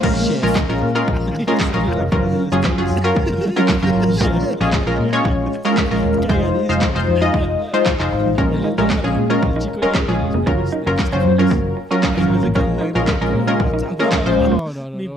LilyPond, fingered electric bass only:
\new Staff \with { instrumentName = "Fingered electric bass" } { \clef bass \time 4/4 \key bes \minor \tempo 4 = 115 bes,,8 r16 bes,,16 r16 bes,,16 bes,8 bes,,8 r8. bes,,16 e,,16 f,,16 | ges,,8 r16 ges,,16 r16 ges,,16 ges,8 ges,,8 r8. ges,,16 aes,,16 a,,16 | bes,,8 r16 bes,,16 r16 bes,,16 bes,8 bes,,8 r8. bes,,16 ees,,16 e,,16 | f,,8 r16 f,,16 r16 f,,16 f,8 f,,8 r8. f,,16 aes,,16 a,,16 |
bes,,8 r16 bes,,16 r16 bes,,16 bes,8 bes,,8 r8. bes,,16 e,,16 f,,16 | ges,,8 r16 ges,,16 r16 ges,,16 ges,8 ges,,8 r8. ges,,16 aes,,16 a,,16 | bes,,8 r16 bes,,16 r16 bes,,16 bes,8 bes,,8 r8. bes,,16 ees,,16 e,,16 | }